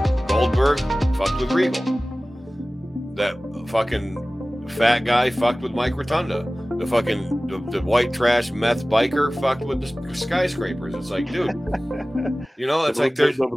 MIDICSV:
0, 0, Header, 1, 6, 480
1, 0, Start_track
1, 0, Tempo, 483871
1, 52, Time_signature, 4, 2, 24, 8
1, 12356, End_track
2, 0, Start_track
2, 0, Title_t, "Synth arpeggio sound"
2, 0, Program_c, 0, 84
2, 51, Note_on_c, 0, 60, 81
2, 139, Note_off_c, 0, 60, 0
2, 291, Note_on_c, 0, 72, 100
2, 407, Note_off_c, 0, 72, 0
2, 531, Note_on_c, 0, 60, 82
2, 619, Note_off_c, 0, 60, 0
2, 653, Note_on_c, 0, 60, 77
2, 704, Note_off_c, 0, 60, 0
2, 893, Note_on_c, 0, 70, 74
2, 978, Note_off_c, 0, 70, 0
2, 1011, Note_on_c, 0, 60, 84
2, 1099, Note_off_c, 0, 60, 0
2, 1251, Note_on_c, 0, 75, 75
2, 1367, Note_off_c, 0, 75, 0
2, 1491, Note_on_c, 0, 60, 83
2, 1579, Note_off_c, 0, 60, 0
2, 1613, Note_on_c, 0, 60, 77
2, 1664, Note_off_c, 0, 60, 0
2, 1853, Note_on_c, 0, 60, 78
2, 1938, Note_off_c, 0, 60, 0
2, 1971, Note_on_c, 0, 60, 74
2, 2024, Note_off_c, 0, 60, 0
2, 2211, Note_on_c, 0, 74, 73
2, 2300, Note_off_c, 0, 74, 0
2, 2451, Note_on_c, 0, 69, 78
2, 2504, Note_off_c, 0, 69, 0
2, 2573, Note_on_c, 0, 60, 73
2, 2624, Note_off_c, 0, 60, 0
2, 2813, Note_on_c, 0, 65, 72
2, 2925, Note_off_c, 0, 65, 0
2, 2931, Note_on_c, 0, 60, 78
2, 3019, Note_off_c, 0, 60, 0
2, 3171, Note_on_c, 0, 72, 94
2, 3287, Note_off_c, 0, 72, 0
2, 3410, Note_on_c, 0, 62, 79
2, 3464, Note_off_c, 0, 62, 0
2, 3532, Note_on_c, 0, 60, 70
2, 3584, Note_off_c, 0, 60, 0
2, 3772, Note_on_c, 0, 65, 73
2, 3885, Note_off_c, 0, 65, 0
2, 3891, Note_on_c, 0, 60, 76
2, 3979, Note_off_c, 0, 60, 0
2, 4130, Note_on_c, 0, 72, 92
2, 4247, Note_off_c, 0, 72, 0
2, 4370, Note_on_c, 0, 60, 76
2, 4459, Note_off_c, 0, 60, 0
2, 4493, Note_on_c, 0, 60, 70
2, 4544, Note_off_c, 0, 60, 0
2, 4733, Note_on_c, 0, 69, 72
2, 4819, Note_off_c, 0, 69, 0
2, 4850, Note_on_c, 0, 60, 82
2, 4939, Note_off_c, 0, 60, 0
2, 5091, Note_on_c, 0, 74, 72
2, 5207, Note_off_c, 0, 74, 0
2, 5331, Note_on_c, 0, 60, 80
2, 5420, Note_off_c, 0, 60, 0
2, 5454, Note_on_c, 0, 60, 72
2, 5505, Note_off_c, 0, 60, 0
2, 5693, Note_on_c, 0, 60, 73
2, 5779, Note_off_c, 0, 60, 0
2, 5811, Note_on_c, 0, 60, 79
2, 5864, Note_off_c, 0, 60, 0
2, 6052, Note_on_c, 0, 74, 71
2, 6140, Note_off_c, 0, 74, 0
2, 6292, Note_on_c, 0, 69, 77
2, 6345, Note_off_c, 0, 69, 0
2, 6414, Note_on_c, 0, 60, 74
2, 6465, Note_off_c, 0, 60, 0
2, 6654, Note_on_c, 0, 65, 73
2, 6766, Note_off_c, 0, 65, 0
2, 6772, Note_on_c, 0, 60, 78
2, 6860, Note_off_c, 0, 60, 0
2, 7011, Note_on_c, 0, 72, 96
2, 7127, Note_off_c, 0, 72, 0
2, 7251, Note_on_c, 0, 62, 79
2, 7304, Note_off_c, 0, 62, 0
2, 7374, Note_on_c, 0, 60, 72
2, 7425, Note_off_c, 0, 60, 0
2, 7614, Note_on_c, 0, 65, 76
2, 7725, Note_off_c, 0, 65, 0
2, 7731, Note_on_c, 0, 60, 76
2, 7820, Note_off_c, 0, 60, 0
2, 7971, Note_on_c, 0, 72, 93
2, 8087, Note_off_c, 0, 72, 0
2, 8212, Note_on_c, 0, 60, 78
2, 8300, Note_off_c, 0, 60, 0
2, 8334, Note_on_c, 0, 60, 70
2, 8385, Note_off_c, 0, 60, 0
2, 8573, Note_on_c, 0, 69, 73
2, 8659, Note_off_c, 0, 69, 0
2, 8692, Note_on_c, 0, 60, 81
2, 8780, Note_off_c, 0, 60, 0
2, 8932, Note_on_c, 0, 62, 71
2, 8985, Note_off_c, 0, 62, 0
2, 9054, Note_on_c, 0, 62, 98
2, 9139, Note_off_c, 0, 62, 0
2, 9171, Note_on_c, 0, 69, 79
2, 9260, Note_off_c, 0, 69, 0
2, 9293, Note_on_c, 0, 65, 71
2, 9379, Note_off_c, 0, 65, 0
2, 9533, Note_on_c, 0, 69, 74
2, 9645, Note_off_c, 0, 69, 0
2, 9651, Note_on_c, 0, 60, 78
2, 9704, Note_off_c, 0, 60, 0
2, 9892, Note_on_c, 0, 74, 70
2, 9980, Note_off_c, 0, 74, 0
2, 10131, Note_on_c, 0, 70, 79
2, 10184, Note_off_c, 0, 70, 0
2, 10254, Note_on_c, 0, 60, 72
2, 10305, Note_off_c, 0, 60, 0
2, 10494, Note_on_c, 0, 65, 73
2, 10605, Note_off_c, 0, 65, 0
2, 10611, Note_on_c, 0, 60, 78
2, 10700, Note_off_c, 0, 60, 0
2, 10851, Note_on_c, 0, 72, 97
2, 10967, Note_off_c, 0, 72, 0
2, 11091, Note_on_c, 0, 62, 80
2, 11144, Note_off_c, 0, 62, 0
2, 11213, Note_on_c, 0, 60, 71
2, 11264, Note_off_c, 0, 60, 0
2, 11454, Note_on_c, 0, 65, 74
2, 11565, Note_off_c, 0, 65, 0
2, 11571, Note_on_c, 0, 60, 75
2, 11660, Note_off_c, 0, 60, 0
2, 11812, Note_on_c, 0, 72, 94
2, 11927, Note_off_c, 0, 72, 0
2, 12052, Note_on_c, 0, 60, 77
2, 12140, Note_off_c, 0, 60, 0
2, 12174, Note_on_c, 0, 60, 72
2, 12225, Note_off_c, 0, 60, 0
2, 12356, End_track
3, 0, Start_track
3, 0, Title_t, "Analog synth pad"
3, 0, Program_c, 1, 89
3, 0, Note_on_c, 1, 48, 85
3, 0, Note_on_c, 1, 55, 78
3, 0, Note_on_c, 1, 58, 76
3, 0, Note_on_c, 1, 63, 91
3, 1931, Note_off_c, 1, 48, 0
3, 1932, Note_off_c, 1, 58, 0
3, 1933, Note_off_c, 1, 55, 0
3, 1933, Note_off_c, 1, 63, 0
3, 1970, Note_on_c, 1, 53, 76
3, 1970, Note_on_c, 1, 62, 89
3, 1971, Note_on_c, 1, 48, 80
3, 1971, Note_on_c, 1, 57, 72
3, 5772, Note_off_c, 1, 62, 0
3, 5812, Note_on_c, 1, 60, 88
3, 9611, Note_off_c, 1, 57, 0
3, 9613, Note_off_c, 1, 60, 0
3, 9651, Note_on_c, 1, 58, 74
3, 9651, Note_on_c, 1, 62, 89
3, 12356, Note_off_c, 1, 48, 0
3, 12356, Note_off_c, 1, 53, 0
3, 12356, Note_off_c, 1, 58, 0
3, 12356, Note_off_c, 1, 62, 0
3, 12356, End_track
4, 0, Start_track
4, 0, Title_t, "Analog synth bass"
4, 0, Program_c, 2, 38
4, 291, Note_on_c, 2, 39, 86
4, 495, Note_off_c, 2, 39, 0
4, 771, Note_on_c, 2, 27, 80
4, 975, Note_off_c, 2, 27, 0
4, 1251, Note_on_c, 2, 27, 102
4, 1455, Note_off_c, 2, 27, 0
4, 1970, Note_on_c, 2, 38, 80
4, 3867, Note_off_c, 2, 38, 0
4, 3891, Note_on_c, 2, 38, 82
4, 5787, Note_off_c, 2, 38, 0
4, 5812, Note_on_c, 2, 38, 83
4, 7708, Note_off_c, 2, 38, 0
4, 7732, Note_on_c, 2, 38, 81
4, 9628, Note_off_c, 2, 38, 0
4, 9651, Note_on_c, 2, 34, 82
4, 11548, Note_off_c, 2, 34, 0
4, 11571, Note_on_c, 2, 34, 82
4, 12356, Note_off_c, 2, 34, 0
4, 12356, End_track
5, 0, Start_track
5, 0, Title_t, "Shekere"
5, 52, Note_on_c, 9, 82, 43
5, 151, Note_off_c, 9, 82, 0
5, 169, Note_on_c, 9, 82, 24
5, 269, Note_off_c, 9, 82, 0
5, 288, Note_on_c, 9, 82, 84
5, 387, Note_off_c, 9, 82, 0
5, 422, Note_on_c, 9, 82, 37
5, 521, Note_off_c, 9, 82, 0
5, 533, Note_on_c, 9, 82, 51
5, 633, Note_off_c, 9, 82, 0
5, 656, Note_on_c, 9, 82, 24
5, 755, Note_off_c, 9, 82, 0
5, 767, Note_on_c, 9, 82, 81
5, 866, Note_off_c, 9, 82, 0
5, 892, Note_on_c, 9, 82, 39
5, 991, Note_off_c, 9, 82, 0
5, 1003, Note_on_c, 9, 82, 51
5, 1102, Note_off_c, 9, 82, 0
5, 1127, Note_on_c, 9, 82, 24
5, 1226, Note_off_c, 9, 82, 0
5, 1250, Note_on_c, 9, 82, 80
5, 1349, Note_off_c, 9, 82, 0
5, 1375, Note_on_c, 9, 82, 39
5, 1474, Note_off_c, 9, 82, 0
5, 1484, Note_on_c, 9, 82, 48
5, 1584, Note_off_c, 9, 82, 0
5, 1616, Note_on_c, 9, 82, 25
5, 1715, Note_off_c, 9, 82, 0
5, 1728, Note_on_c, 9, 82, 79
5, 1828, Note_off_c, 9, 82, 0
5, 1846, Note_on_c, 9, 82, 38
5, 1945, Note_off_c, 9, 82, 0
5, 12356, End_track
6, 0, Start_track
6, 0, Title_t, "Drums"
6, 51, Note_on_c, 9, 36, 106
6, 150, Note_off_c, 9, 36, 0
6, 291, Note_on_c, 9, 42, 100
6, 390, Note_off_c, 9, 42, 0
6, 531, Note_on_c, 9, 36, 108
6, 630, Note_off_c, 9, 36, 0
6, 653, Note_on_c, 9, 42, 60
6, 752, Note_off_c, 9, 42, 0
6, 771, Note_on_c, 9, 42, 95
6, 870, Note_off_c, 9, 42, 0
6, 1011, Note_on_c, 9, 36, 115
6, 1110, Note_off_c, 9, 36, 0
6, 1251, Note_on_c, 9, 42, 105
6, 1350, Note_off_c, 9, 42, 0
6, 1731, Note_on_c, 9, 42, 99
6, 1830, Note_off_c, 9, 42, 0
6, 12356, End_track
0, 0, End_of_file